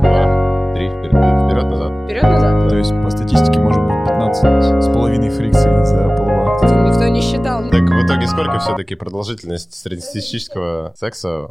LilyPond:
<<
  \new Staff \with { instrumentName = "Grand piano" } { \time 6/8 \key des \major \tempo 4. = 55 << { r2. | r2 <bes' ges'' c'''>16 <aes'' bes''>16 <c'' f'' aes''>16 <bes' ges''>16~ | <bes' ges''>16 r2 <aes' f''>16 <c'' aes''>16 <ees'' c'''>16~ | <ees'' c'''>16 r4 r16 <des''' bes'''>16 <c''' aes'''>16 <aes'' f'''>16 ees'''16 <f'' des'''>16 <des'' bes''>16 | } \\ { <des' ges' bes' f''>4. <des' ges' bes' f'' ges''>4. | <aes, ees' aes' c'' ges''>4. <ees' aes' c'' ges''>4. | <des des' aes' c'' f''>4. <des' aes' c'' f''>4. | <bes, c' des' aes' bes' f''>4. r4. | } >> }
  \new Staff \with { instrumentName = "Fingered electric bass" } { \clef bass \time 6/8 \key des \major ges,,4. des,4. | aes,,4. ees,4. | des,4. aes,,4. | bes,,4. f,4. | }
>>